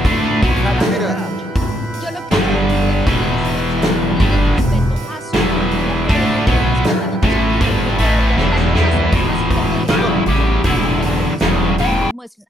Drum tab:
HH |o-o-o-o-o-o-o-o-|o-o-o-o-o-o-o-o-|o-o-o-o-o-o-----|o-o-o-o-o-o-o-o-|
SD |----o-------o---|----o-------o---|----o-------ooo-|----o-------o---|
FT |----------------|----------------|---------------o|----------------|
BD |o-o-----o-------|o-----o-o-------|o-o---o-o-------|o-o-----o-------|